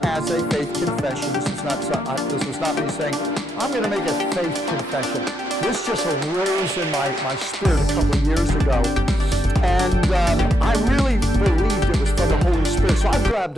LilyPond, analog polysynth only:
\new Staff \with { instrumentName = "Analog polysynth" } { \time 4/4 \key g \minor \tempo 4 = 126 f'2 d'2 | r4 d'2. | d'2 c'2 | r4 a2 r4 |
d'2 c'2 | r4 bes2. | g'2 f'2 | }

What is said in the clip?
as a faith confession. This was not, this was not me saying, I'm going to make a faith confession. This just arose in my, my spirit a couple of years ago. And um, I really believed it was from the Holy Spirit. So I've grabbed